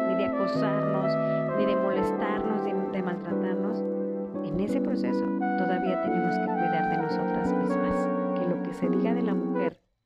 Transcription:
Already playing: tine electric piano A3 C4 E4 F#4 C5, flugelhorn E5
0.33 flugelhorn D5
0.54 tine electric piano D#3 A3 C4 F#4 B4, flugelhorn D#5
1.03 flugelhorn E5
1.49 flugelhorn C5
1.57 tine electric piano A3 C4 D#4 F#4 C5
1.93 tine electric piano G3 D4 E4 B4 F#5, flugelhorn A4
2.18 flugelhorn G4
3.30 tine electric piano G3 D4 E4 F#4 B4
4.34 tine electric piano G3 D4 E4 F#4 C#5
4.68 tine electric piano G3 B3 C#4 E4 B4
5.07 flugelhorn B4
5.40 flugelhorn F#5
5.87 flugelhorn E5
6.06 tine electric piano F#3 A#3 D4 E4 A4, flugelhorn F#5
6.47 flugelhorn A5
6.55 flugelhorn G5
7.01 flugelhorn A#4
7.10 tine electric piano F#3 A#3 D4 E4 C5
7.44 tine electric piano F#3 B3 C#4 D4 A4, flugelhorn B4
7.69 flugelhorn C#5
8.82 tine electric piano F#3 B3 C4 E4 G#4
9.54 flugelhorn B4

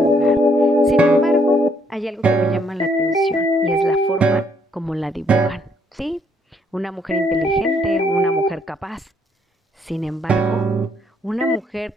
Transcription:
Already playing: tonewheel organ B3 D4 G#4
0.99 hollow-body jazz guitar E3 D4 G#4 C#5
2.24 hollow-body jazz guitar A2 G3 C#4 F#4
2.80 tonewheel organ E4
3.15 tonewheel organ G4
3.34 tonewheel organ E4
3.68 tonewheel organ G4
4.21 hollow-body jazz guitar A2 G3 C#4 F#4
5.29 hollow-body jazz guitar A2 G3 C#4 F#4
7.11 tonewheel organ E4
7.45 tonewheel organ G4
7.65 tonewheel organ E4
7.99 tonewheel organ G4
10.30 hollow-body jazz guitar A2 G3 C#4 F#4
11.41 tonewheel organ E4

